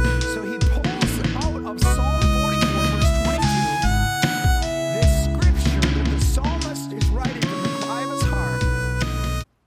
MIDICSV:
0, 0, Header, 1, 5, 480
1, 0, Start_track
1, 0, Key_signature, 4, "minor"
1, 0, Tempo, 800000
1, 1089, Time_signature, 4, 2, 24, 8
1, 5665, End_track
2, 0, Start_track
2, 0, Title_t, "Harmonica"
2, 0, Program_c, 0, 22
2, 0, Note_on_c, 0, 71, 95
2, 618, Note_off_c, 0, 71, 0
2, 1107, Note_on_c, 0, 66, 74
2, 1107, Note_on_c, 0, 71, 74
2, 1107, Note_on_c, 0, 75, 106
2, 1151, Note_off_c, 0, 66, 0
2, 1153, Note_off_c, 0, 71, 0
2, 1831, Note_on_c, 0, 76, 93
2, 1840, Note_off_c, 0, 75, 0
2, 2022, Note_off_c, 0, 76, 0
2, 2030, Note_on_c, 0, 81, 84
2, 2069, Note_on_c, 0, 80, 107
2, 2078, Note_off_c, 0, 81, 0
2, 2314, Note_on_c, 0, 78, 108
2, 2323, Note_off_c, 0, 80, 0
2, 2782, Note_on_c, 0, 76, 91
2, 2791, Note_off_c, 0, 78, 0
2, 3256, Note_off_c, 0, 76, 0
2, 4469, Note_on_c, 0, 73, 97
2, 4946, Note_on_c, 0, 71, 103
2, 4955, Note_off_c, 0, 73, 0
2, 5421, Note_on_c, 0, 75, 114
2, 5430, Note_off_c, 0, 71, 0
2, 5665, Note_off_c, 0, 75, 0
2, 5665, End_track
3, 0, Start_track
3, 0, Title_t, "Ambient pad"
3, 0, Program_c, 1, 92
3, 0, Note_on_c, 1, 59, 66
3, 0, Note_on_c, 1, 64, 82
3, 0, Note_on_c, 1, 69, 67
3, 1067, Note_off_c, 1, 64, 0
3, 1067, Note_off_c, 1, 69, 0
3, 1092, Note_on_c, 1, 49, 73
3, 1093, Note_on_c, 1, 64, 79
3, 2989, Note_off_c, 1, 59, 0
3, 3007, Note_on_c, 1, 61, 70
3, 4907, Note_off_c, 1, 49, 0
3, 4907, Note_off_c, 1, 64, 0
3, 4909, Note_off_c, 1, 61, 0
3, 4923, Note_on_c, 1, 59, 74
3, 4923, Note_on_c, 1, 64, 82
3, 4923, Note_on_c, 1, 69, 67
3, 5665, Note_off_c, 1, 59, 0
3, 5665, Note_off_c, 1, 64, 0
3, 5665, Note_off_c, 1, 69, 0
3, 5665, End_track
4, 0, Start_track
4, 0, Title_t, "Upright bass"
4, 0, Program_c, 2, 32
4, 0, Note_on_c, 2, 35, 101
4, 110, Note_off_c, 2, 35, 0
4, 618, Note_on_c, 2, 33, 77
4, 828, Note_off_c, 2, 33, 0
4, 860, Note_on_c, 2, 40, 90
4, 971, Note_off_c, 2, 40, 0
4, 1092, Note_on_c, 2, 37, 99
4, 1305, Note_off_c, 2, 37, 0
4, 1332, Note_on_c, 2, 37, 96
4, 2030, Note_off_c, 2, 37, 0
4, 2053, Note_on_c, 2, 37, 99
4, 2168, Note_off_c, 2, 37, 0
4, 2297, Note_on_c, 2, 32, 89
4, 2410, Note_off_c, 2, 32, 0
4, 3016, Note_on_c, 2, 37, 97
4, 3227, Note_off_c, 2, 37, 0
4, 3256, Note_on_c, 2, 37, 95
4, 3952, Note_off_c, 2, 37, 0
4, 4932, Note_on_c, 2, 35, 101
4, 5145, Note_off_c, 2, 35, 0
4, 5170, Note_on_c, 2, 35, 102
4, 5665, Note_off_c, 2, 35, 0
4, 5665, End_track
5, 0, Start_track
5, 0, Title_t, "Drums"
5, 27, Note_on_c, 9, 38, 36
5, 87, Note_off_c, 9, 38, 0
5, 127, Note_on_c, 9, 42, 93
5, 187, Note_off_c, 9, 42, 0
5, 367, Note_on_c, 9, 42, 67
5, 369, Note_on_c, 9, 36, 99
5, 427, Note_off_c, 9, 42, 0
5, 429, Note_off_c, 9, 36, 0
5, 507, Note_on_c, 9, 38, 60
5, 567, Note_off_c, 9, 38, 0
5, 607, Note_on_c, 9, 42, 86
5, 612, Note_on_c, 9, 38, 108
5, 667, Note_off_c, 9, 42, 0
5, 672, Note_off_c, 9, 38, 0
5, 746, Note_on_c, 9, 38, 59
5, 806, Note_off_c, 9, 38, 0
5, 849, Note_on_c, 9, 42, 66
5, 909, Note_off_c, 9, 42, 0
5, 1089, Note_on_c, 9, 36, 111
5, 1089, Note_on_c, 9, 42, 85
5, 1149, Note_off_c, 9, 36, 0
5, 1149, Note_off_c, 9, 42, 0
5, 1329, Note_on_c, 9, 36, 91
5, 1329, Note_on_c, 9, 42, 69
5, 1389, Note_off_c, 9, 36, 0
5, 1389, Note_off_c, 9, 42, 0
5, 1568, Note_on_c, 9, 42, 85
5, 1574, Note_on_c, 9, 38, 121
5, 1628, Note_off_c, 9, 42, 0
5, 1634, Note_off_c, 9, 38, 0
5, 1707, Note_on_c, 9, 38, 42
5, 1767, Note_off_c, 9, 38, 0
5, 1810, Note_on_c, 9, 36, 96
5, 1810, Note_on_c, 9, 42, 71
5, 1870, Note_off_c, 9, 36, 0
5, 1870, Note_off_c, 9, 42, 0
5, 1949, Note_on_c, 9, 38, 45
5, 2009, Note_off_c, 9, 38, 0
5, 2054, Note_on_c, 9, 46, 86
5, 2114, Note_off_c, 9, 46, 0
5, 2293, Note_on_c, 9, 42, 69
5, 2353, Note_off_c, 9, 42, 0
5, 2534, Note_on_c, 9, 42, 85
5, 2539, Note_on_c, 9, 38, 117
5, 2594, Note_off_c, 9, 42, 0
5, 2599, Note_off_c, 9, 38, 0
5, 2665, Note_on_c, 9, 36, 99
5, 2725, Note_off_c, 9, 36, 0
5, 2774, Note_on_c, 9, 42, 64
5, 2834, Note_off_c, 9, 42, 0
5, 3011, Note_on_c, 9, 36, 114
5, 3015, Note_on_c, 9, 42, 79
5, 3071, Note_off_c, 9, 36, 0
5, 3075, Note_off_c, 9, 42, 0
5, 3251, Note_on_c, 9, 36, 91
5, 3253, Note_on_c, 9, 42, 66
5, 3311, Note_off_c, 9, 36, 0
5, 3313, Note_off_c, 9, 42, 0
5, 3393, Note_on_c, 9, 38, 53
5, 3453, Note_off_c, 9, 38, 0
5, 3493, Note_on_c, 9, 42, 86
5, 3498, Note_on_c, 9, 38, 122
5, 3553, Note_off_c, 9, 42, 0
5, 3558, Note_off_c, 9, 38, 0
5, 3633, Note_on_c, 9, 38, 47
5, 3693, Note_off_c, 9, 38, 0
5, 3729, Note_on_c, 9, 36, 92
5, 3729, Note_on_c, 9, 42, 65
5, 3789, Note_off_c, 9, 36, 0
5, 3789, Note_off_c, 9, 42, 0
5, 3867, Note_on_c, 9, 38, 40
5, 3927, Note_off_c, 9, 38, 0
5, 3969, Note_on_c, 9, 42, 91
5, 4029, Note_off_c, 9, 42, 0
5, 4207, Note_on_c, 9, 42, 72
5, 4208, Note_on_c, 9, 36, 99
5, 4267, Note_off_c, 9, 42, 0
5, 4268, Note_off_c, 9, 36, 0
5, 4349, Note_on_c, 9, 38, 57
5, 4409, Note_off_c, 9, 38, 0
5, 4450, Note_on_c, 9, 42, 82
5, 4456, Note_on_c, 9, 38, 110
5, 4510, Note_off_c, 9, 42, 0
5, 4516, Note_off_c, 9, 38, 0
5, 4589, Note_on_c, 9, 38, 60
5, 4649, Note_off_c, 9, 38, 0
5, 4689, Note_on_c, 9, 42, 64
5, 4749, Note_off_c, 9, 42, 0
5, 4924, Note_on_c, 9, 42, 85
5, 4928, Note_on_c, 9, 36, 105
5, 4984, Note_off_c, 9, 42, 0
5, 4988, Note_off_c, 9, 36, 0
5, 5166, Note_on_c, 9, 42, 71
5, 5167, Note_on_c, 9, 36, 92
5, 5226, Note_off_c, 9, 42, 0
5, 5227, Note_off_c, 9, 36, 0
5, 5404, Note_on_c, 9, 42, 88
5, 5409, Note_on_c, 9, 38, 119
5, 5464, Note_off_c, 9, 42, 0
5, 5469, Note_off_c, 9, 38, 0
5, 5543, Note_on_c, 9, 38, 47
5, 5603, Note_off_c, 9, 38, 0
5, 5643, Note_on_c, 9, 42, 70
5, 5646, Note_on_c, 9, 36, 101
5, 5665, Note_off_c, 9, 36, 0
5, 5665, Note_off_c, 9, 42, 0
5, 5665, End_track
0, 0, End_of_file